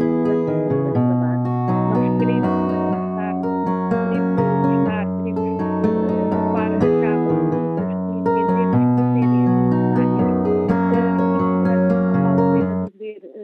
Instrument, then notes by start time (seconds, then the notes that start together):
steel-string acoustic guitar
Already playing: E3 B3 G#4
0.01 E4
0.25 G#4
0.47 D#3
0.70 C#3
0.95 B2
1.45 F#4
1.68 F#3 D#4
1.95 B3
2.20 D#4
2.43 F#2 F#4
2.69 D#4
2.92 F#2
3.43 A#4
3.66 F#3 C#4
3.91 A#3
4.14 C#4
4.37 C#3 A#4
4.64 C#4
4.86 F#2
5.36 A4
5.59 F#3 D#4
5.84 A3
6.09 D#4
6.31 F#2 A4
6.57 D#4
6.80 E3 B3 E4 G#4
7.29 D#3
7.52 E3
7.77 F#2
8.26 A#4
8.48 F#3 C#4
8.73 B2
8.97 B3
9.22 F#4
9.46 F#3
9.71 D#4
9.96 B3
10.19 F#2
10.45 G#4
10.68 F#2 F#3 A#3 C#4 A#4
10.94 A#3
11.18 C#5
11.39 F#3
11.65 C#4
11.90 A#3
12.14 C#3
12.38 A#4
12.61 F#2